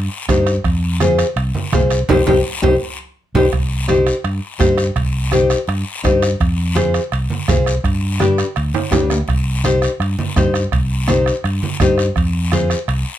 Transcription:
0.29 G2 D#4 G4 C5, bombo low, bombo rim, high conga, high timbale, low timbale, short guiro
0.46 bombo rim, high timbale, short guiro
0.64 F2, bombo low, bombo rim, high timbale, long guiro
1.00 F4 G#4 C5, bombo rim, high conga, high timbale, short guiro
1.18 bombo rim, high timbale, short guiro
1.36 C2, bombo rim, high timbale, long guiro
1.55 high conga
1.73 C2 F4 G#4 C5, bombo low, bombo rim, high conga, high timbale, low timbale, short guiro
1.90 bombo rim, high timbale, short guiro
2.09 C2 D#4 G4 C5, bombo low, low conga, high timbale, long guiro
2.27 C2 D#4 G4 C5, bombo low, low conga, high timbale, long guiro
2.62 C2 D#4 G4 C5, bombo low, low conga, high timbale
3.35 C2 D#4 G4 C5, bombo low, low conga, high timbale, long guiro
3.53 C2, bombo low, bombo rim, high timbale, long guiro
3.88 D#4 G4 C5, bombo rim, high conga, high timbale, short guiro
4.07 bombo rim, high timbale, short guiro
4.24 G2, bombo rim, high timbale, long guiro
4.59 G2 D#4 G4 C5, bombo low, bombo rim, high conga, high timbale, low timbale, short guiro
4.78 bombo rim, high timbale, short guiro
4.96 C2, bombo low, bombo rim, high timbale, long guiro
5.31 D#4 G4 C5, bombo rim, high conga, high timbale, short guiro
5.50 bombo rim, high timbale, short guiro
5.68 G2, bombo rim, high timbale, long guiro
6.03 G2 D#4 G4 C5, bombo low, bombo rim, high conga, high timbale, short guiro
6.22 bombo rim, high timbale, short guiro
6.40 F2, bombo low, bombo rim, high timbale, long guiro
6.75 F4 G#4 C5, bombo rim, high conga, high timbale, short guiro
6.94 bombo rim, high timbale, short guiro
7.12 C2, bombo rim, high timbale, long guiro
7.30 high conga
7.48 C2 F4 G#4 C5, bombo low, bombo rim, high conga, high timbale, low timbale, short guiro
7.66 bombo rim, high timbale, short guiro
7.84 G2, bombo low, bombo rim, high timbale, long guiro
8.20 D4 G4 B4, bombo rim, high conga, high timbale, short guiro
8.38 bombo rim, high timbale, short guiro
8.56 D2, bombo rim, high timbale, long guiro
8.74 high conga, high timbale
8.91 D2 D4 G4 B4, bombo low, bombo rim, high conga, high timbale, short guiro
9.10 bombo rim, low timbale, short guiro
9.28 C2, bombo low, bombo rim, high timbale, long guiro
9.64 D#4 G4 C5, bombo rim, high conga, high timbale, short guiro
9.82 bombo rim, high timbale, short guiro
10.00 G2, bombo rim, high timbale, long guiro
10.19 high conga
10.36 G2 D#4 G4 C5, bombo low, bombo rim, high conga, high timbale, short guiro
10.54 bombo rim, high timbale, short guiro
10.72 C2, bombo low, bombo rim, high timbale, long guiro
11.07 D#4 G4 C5, bombo rim, high conga, high timbale, short guiro
11.26 bombo rim, high timbale, short guiro
11.44 G2, bombo rim, high timbale, long guiro
11.63 high conga
11.80 G2 D#4 G4 C5, bombo low, bombo rim, high conga, high timbale, short guiro
11.98 bombo rim, high timbale, short guiro
12.16 F2, bombo low, bombo rim, high timbale, long guiro
12.52 F4 G#4 C5, bombo rim, high conga, high timbale, short guiro
12.70 bombo rim, high timbale, short guiro
12.88 C2, bombo rim, high timbale, long guiro

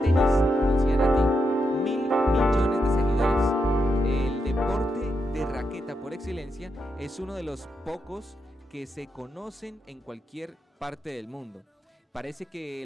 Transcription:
Already playing: C4 D4 E4 G4 A#4
0.06 E2
0.16 F1 C4 D4 F4 G4
0.21 A4
0.35 A1
0.62 F1
0.99 C4 D4 F4 G4
1.04 A4
1.17 A1
2.10 C4 D4 F4 G4 A4
2.27 A1
2.37 G1 A#3 D4 F4 G4
2.42 A4
2.54 A#1
2.82 G1
3.19 A#3 D4 F4 G4
3.24 A4
3.36 A#1
3.64 G1
4.47 A#1
4.57 G1 A#3 D4 F4 G4
4.62 A4
4.74 A#1
5.01 G1
5.39 A#3 D4 F4 G4
5.43 A4
5.56 A#1
6.24 D2
6.39 F1
6.66 G1
6.76 C2 C4 D4 E4 G4
6.81 A#4
6.93 E2
7.21 C2
7.59 C4 D4 E4 G4
7.64 A#4
7.76 E2
8.04 C2
8.86 E2
8.97 F1 C4 D4 F4 G4
9.02 A4
9.14 A1
9.42 F1
9.79 C4 D4 F4 G4
9.84 A4
9.97 A1
10.93 F2

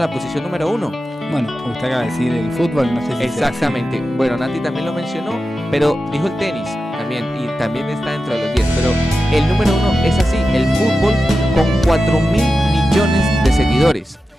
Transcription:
Already playing: A2 E3 A3 C#4 E4
0.12 C#4
0.38 D3
0.66 D3
0.93 D4
1.21 A3
1.48 F#4
1.76 D4
2.01 E2 G#3 B3 E4 B4
2.30 E3
2.56 B3
2.84 G#3
3.11 E4
3.38 B3
3.66 C3 G3 C4 C5
3.93 E3
4.21 C4
4.47 G3
4.75 E4
5.03 C4
5.30 A2 A3 C#4 C#5
5.57 E3
5.85 C#4
6.12 A3
6.39 E4
6.66 C#4
6.93 D3 D4 F#4 D5
7.21 D3
7.48 D4
7.76 A3
8.03 F#4
8.29 D4 D5
8.57 E1 E2 G#3 B3 E4 B4 E5, kick, crash
8.85 E3
9.11 G#1 B3 G#5, closed hi-hat
9.39 G#3
9.64 B1 E4 F#5, snare, closed hi-hat
9.92 E1 B3
10.20 C2 C3 G3 C4 C5 E5, kick, closed hi-hat
10.47 C2 E3
10.74 G2 C4, closed hi-hat
11.01 C2 G3
11.29 C2 E4, snare, closed hi-hat
11.56 B1 C4 D5
11.83 A1 A2 A3 C#4 E4 C#5 E5, kick, closed hi-hat
12.11 E3
12.36 C#2 C#4 G#5, closed hi-hat
12.65 A3
12.91 E2 E4 A5, snare, closed hi-hat
13.19 C#2 C#4
13.44 D2 D3 D4 F#4 D5 F#5, kick, closed hi-hat
13.72 D2 D3

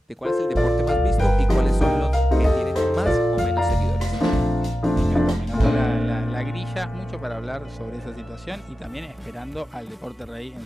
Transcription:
0.25 F4 A4 C5
0.55 A#1 F4 A4 D5, kick, open hi-hat
0.87 A4 D5 F5, closed hi-hat
0.97 C2
1.07 A1
1.18 G1 A#4 B4 G5, kick, open hi-hat
1.49 F3 G3 B3 D#4, cross-stick, closed hi-hat
1.69 open hi-hat
1.80 C2 G3 A#3 D4 D#4 A#4 D#5 G5, kick, open hi-hat
2.13 A#4 F5, closed hi-hat
2.31 G3 A3 C4 D#4, open hi-hat
2.44 F2 G4 A4 D#5, kick, open hi-hat
2.75 D#4 A4 C5, cross-stick, closed hi-hat
2.94 open hi-hat
3.06 A#1 F4 A4 D5, kick, open hi-hat
3.37 F2 F5, closed hi-hat
3.57 D5 F5 A#5
3.69 F1, kick, open hi-hat
4.01 cross-stick, closed hi-hat
4.12 snare
4.19 F3 A3 C4 D4, muted upright bass stroke, snare, open hi-hat
4.33 A#1, kick, open hi-hat
4.64 closed hi-hat
4.82 F3 A3 C4 D4, open hi-hat
4.96 F1, kick, open hi-hat
5.15 F3 A3 C4 D4
5.28 cross-stick, closed hi-hat
5.47 open hi-hat
5.54 A#2 A3
5.59 A#1 C4, kick, crash
5.66 D4
5.79 cymbal swell

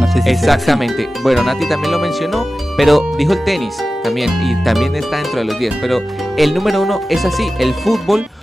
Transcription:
Already playing: F2 F3 F4
0.19 riq
0.41 C4 F4 G4 G#4
0.66 G#4, riq
0.88 C4 F4 G4 G#4, riq
1.14 C5, riq
1.36 G2 G3 G4 B4, riq
1.62 C5, riq
1.84 D4 G4 B4 D5
2.11 riq
2.32 B1 D4 G4 B4, riq
2.59 D2 D5, riq
2.81 D#2 D#3 A#4, riq
3.29 D#4 G4 A#4
3.55 G#4, riq
3.78 D#4 G4 A#4, riq
4.04 A#4, riq
4.20 D5
4.25 F2 F3 G#4 C5, riq
4.53 riq
4.74 D#4 F4 G#4 D5
5.00 D5, riq
5.22 D#4 F4 G#4 C5, riq
5.49 D#5, riq
5.70 G2 G3 G4, riq
5.97 riq
6.17 F4 G4 B4
6.45 G#4, riq
6.60 G#4
6.65 F4 G4 B4, riq
6.70 G4
6.93 riq
7.14 C2 C3 F4 C5, riq
7.25 C5
7.33 C5
7.40 C5, riq
7.48 C5
7.56 C5
7.62 C4 D#4 C5 D5, riq
7.69 C5
7.77 C5
7.86 C5, riq
7.94 C5
8.01 C5
8.12 C4 D4 D#4

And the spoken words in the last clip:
no sé si será así. Exactamente. Bueno, Nati también lo mencionó, pero dijo el tenis también y también está dentro de los 10. Pero el número uno es así, el fútbol